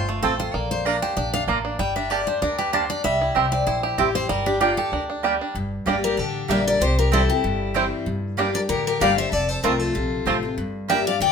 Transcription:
Already playing: upright bass G1, five-string banjo F4
0.09 five-string banjo A3, steel-string acoustic guitar F4
0.22 upright bass A1, mandolin C4 F4 C5 A5, five-string banjo C4, steel-string acoustic guitar A4
0.40 five-string banjo F4, steel-string acoustic guitar C5
0.54 upright bass A#1, five-string banjo A#3, steel-string acoustic guitar D5
0.71 steel-string acoustic guitar C5
0.85 mandolin A#3 F4 D5 A#5, five-string banjo D4, steel-string acoustic guitar A#4
1.02 five-string banjo G4, steel-string acoustic guitar C5
1.17 upright bass A#1, five-string banjo D4, steel-string acoustic guitar D5
1.34 five-string banjo D4, steel-string acoustic guitar F5
1.47 upright bass A1, mandolin A#3 F4 D5 A#5, five-string banjo A#3
1.65 five-string banjo D4
1.79 upright bass G1, five-string banjo G3, steel-string acoustic guitar G5
1.96 five-string banjo D4, steel-string acoustic guitar E5
2.10 mandolin A#3 G4 D5 A5, five-string banjo G4, steel-string acoustic guitar D5
2.27 five-string banjo D4, steel-string acoustic guitar C5
2.42 upright bass D2, five-string banjo D4, steel-string acoustic guitar A#4
2.58 five-string banjo G4, steel-string acoustic guitar B4
2.73 mandolin A#3 G4 D5 A5, five-string banjo D4, steel-string acoustic guitar C5
2.90 five-string banjo D4, steel-string acoustic guitar D5
3.04 upright bass C2, five-string banjo G3, steel-string acoustic guitar E5
3.21 five-string banjo E4
3.35 upright bass C2, mandolin C4 E4 C5 G5, five-string banjo G4
3.52 five-string banjo C4, steel-string acoustic guitar D5
3.67 upright bass A#1, five-string banjo E4, steel-string acoustic guitar C5
3.83 steel-string acoustic guitar E4, five-string banjo G4
3.98 upright bass A1, mandolin C4 E4 C5 G5, five-string banjo E4, steel-string acoustic guitar G4
4.15 five-string banjo C4, steel-string acoustic guitar C5
4.29 upright bass G1, five-string banjo G3, steel-string acoustic guitar A#4
4.46 five-string banjo D4, steel-string acoustic guitar G4
4.60 mandolin A#3 G4 D5 G5, five-string banjo D4, steel-string acoustic guitar F4
4.77 five-string banjo G4, steel-string acoustic guitar A4
4.92 upright bass D2, five-string banjo D4, steel-string acoustic guitar A#4
5.10 five-string banjo D4
5.23 five-string banjo G3, mandolin A#3 G4 D5 G5
5.41 five-string banjo D4
5.55 upright bass G1, steel-string acoustic guitar G2
5.86 upright bass G1, steel-string acoustic guitar G3 A#3 D4 G4, five-string banjo G3 D4, mandolin A#3 G4 D5 G5
6.04 fiddle G4, steel-string acoustic guitar A#4
6.17 upright bass A1, steel-string acoustic guitar D3 G4, fiddle D4
6.48 upright bass A#1, steel-string acoustic guitar G3 A#3 D4 G4 E5, five-string banjo G3 D4, mandolin A#3 G4 D5 G5, fiddle A#4
6.67 fiddle A#4, steel-string acoustic guitar D5
6.81 upright bass C2, steel-string acoustic guitar C3 C5, fiddle G4
6.99 fiddle G4, steel-string acoustic guitar A#4
7.12 steel-string acoustic guitar E3 G3 C4 E4 A4, five-string banjo G3 C4 E4, mandolin C4 E4 C5 G5, fiddle E4
7.29 steel-string acoustic guitar C4 E4 G4, fiddle E4
7.44 upright bass G1, steel-string acoustic guitar G2
7.74 steel-string acoustic guitar E3 G3 C4 E4, five-string banjo G3 C4 E4, mandolin C4 E4 C5 G5
8.06 upright bass G1, steel-string acoustic guitar G2
8.37 steel-string acoustic guitar G3 A#3 D4 G4, five-string banjo G3 D4, mandolin A#3 G4 D5 G5
8.54 steel-string acoustic guitar D4 G4 D5, fiddle A#4
8.69 upright bass A1, steel-string acoustic guitar D3 A#4, fiddle G4
8.87 fiddle G4, steel-string acoustic guitar A#4
9.00 upright bass G1, steel-string acoustic guitar G3 A#3 D4 G4 F5, five-string banjo G3 D4, mandolin A#3 G4 D5 G5, fiddle D5
9.18 steel-string acoustic guitar D4 G4 E5, fiddle C5
9.31 upright bass F1, steel-string acoustic guitar F2 D5, fiddle A4
9.49 fiddle A4, steel-string acoustic guitar C5
9.63 upright bass C2, steel-string acoustic guitar F3 A3 C4 F4 A#4, five-string banjo A3 C4 F4, mandolin C4 F4 C5 A5, fiddle F4
9.79 fiddle F4, steel-string acoustic guitar A4
9.95 upright bass A#1, steel-string acoustic guitar C3
10.26 upright bass A1, steel-string acoustic guitar F3 A3 C4 F4, five-string banjo A3 C4 F4, mandolin C4 F4 C5 A5
10.43 steel-string acoustic guitar C4 F4
10.57 upright bass G1, steel-string acoustic guitar G2
10.88 steel-string acoustic guitar G3 A#3 D4 G4 E5, five-string banjo G3 D4, mandolin A#3 G4 D5 G5, fiddle A#4
11.05 steel-string acoustic guitar D4 G4 F5, fiddle D5
11.20 upright bass D2, steel-string acoustic guitar D3 G5, fiddle D5

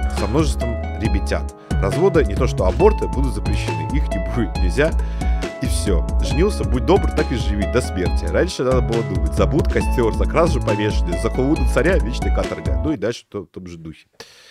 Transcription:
Already playing: 808-style bass C#2, accordion C#3 D#3 G#3, nylon-string guitar F#5
0.03 closed hi-hat
0.10 closed hi-hat
0.17 nylon-string guitar G#5, finger snap, snare, closed hi-hat
0.39 808-style bass C#2, kick, closed hi-hat
0.61 nylon-string guitar E5, closed hi-hat
0.72 808-style bass D#2
0.83 nylon-string guitar F#5
1.05 808-style bass C#2, nylon-string guitar G#5, kick, closed hi-hat
1.27 closed hi-hat
1.49 closed hi-hat
1.70 808-style bass C#3, nylon-string guitar F#5, kick, closed hi-hat
1.92 nylon-string guitar E5, finger snap, snare, closed hi-hat
2.14 808-style bass C#2, kick, closed hi-hat
2.26 closed hi-hat
2.36 808-style bass C#3, kick, closed hi-hat
2.58 808-style bass C#2, kick, closed hi-hat
2.69 snare
2.80 808-style bass A1, accordion A3 E4, nylon-string guitar A5, kick, closed hi-hat
3.02 closed hi-hat
3.13 808-style bass A1, kick, closed hi-hat
3.24 closed hi-hat
3.45 808-style bass A2, nylon-string guitar G#5, kick, closed hi-hat
3.53 closed hi-hat
3.61 closed hi-hat
3.68 nylon-string guitar A5, finger snap, snare, closed hi-hat
3.90 808-style bass A1, kick, closed hi-hat
4.11 nylon-string guitar E5, closed hi-hat
4.34 nylon-string guitar F#5
4.55 808-style bass A1, nylon-string guitar G#5, kick, closed hi-hat
4.77 closed hi-hat, open hi-hat
4.85 808-style bass A1, kick, cross-stick, closed hi-hat
4.92 closed hi-hat
4.99 cross-stick, closed hi-hat
5.21 808-style bass A1, nylon-string guitar F#5, kick, closed hi-hat
5.43 nylon-string guitar E5, finger snap, snare, closed hi-hat
5.65 808-style bass E2, kick, closed hi-hat
5.87 808-style bass A1, kick, closed hi-hat
6.09 808-style bass A1, kick, closed hi-hat
6.20 closed hi-hat
6.25 grand piano C#4
6.30 808-style bass C#2, accordion G#3 D#5, grand piano E4, nylon-string guitar G#5, kick, closed hi-hat
6.36 grand piano C#5
6.53 closed hi-hat
6.63 808-style bass C#2, kick, closed hi-hat
6.74 closed hi-hat
6.96 808-style bass C#2, nylon-string guitar F#5, kick, closed hi-hat
7.04 closed hi-hat
7.11 closed hi-hat
7.18 nylon-string guitar G#5, finger snap, snare, closed hi-hat
7.40 808-style bass C#2, kick, closed hi-hat
7.62 nylon-string guitar E5, closed hi-hat
7.73 808-style bass D#2
7.84 nylon-string guitar F#5
8.05 808-style bass C#2, accordion E4, nylon-string guitar G#5, kick, closed hi-hat
8.27 closed hi-hat
8.49 closed hi-hat
8.71 808-style bass C#3, nylon-string guitar F#5, kick, closed hi-hat
8.93 nylon-string guitar E5, finger snap, snare, closed hi-hat
9.15 808-style bass C#2, kick, closed hi-hat
9.26 closed hi-hat
9.37 808-style bass C#3, kick, closed hi-hat
9.59 808-style bass C#2, kick, closed hi-hat
9.70 snare
9.75 grand piano A3
9.80 808-style bass A1, accordion C#3 E3 A3, grand piano E4, nylon-string guitar A5, kick, closed hi-hat
9.87 grand piano C#5
10.03 closed hi-hat
10.14 808-style bass A1, kick, closed hi-hat
10.25 closed hi-hat
10.46 808-style bass A2, nylon-string guitar G#5, kick, closed hi-hat
10.54 closed hi-hat
10.61 closed hi-hat
10.69 nylon-string guitar A5, finger snap, snare, closed hi-hat
10.90 808-style bass A1, kick, closed hi-hat
11.12 nylon-string guitar E5, closed hi-hat
11.35 nylon-string guitar F#5
11.56 808-style bass A1, nylon-string guitar G#5, kick, closed hi-hat
11.78 closed hi-hat, open hi-hat
11.85 808-style bass A1, kick, cross-stick, closed hi-hat
11.93 closed hi-hat
12.00 cross-stick, closed hi-hat
12.22 808-style bass A1, nylon-string guitar F#5, kick, closed hi-hat
12.44 nylon-string guitar E5, finger snap, snare, closed hi-hat
12.66 808-style bass E2, kick, closed hi-hat

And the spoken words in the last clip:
со множеством ребятят. Разводы, не то что аборты, будут запрещены. Их не будет нельзя. И все. Женился, будь добр, так и живи, до смерти. Раньше надо было думать. Забуд, костер, за кражу повешали, за хулу на царя, вечная каторга. Ну и дальше в том, же духе.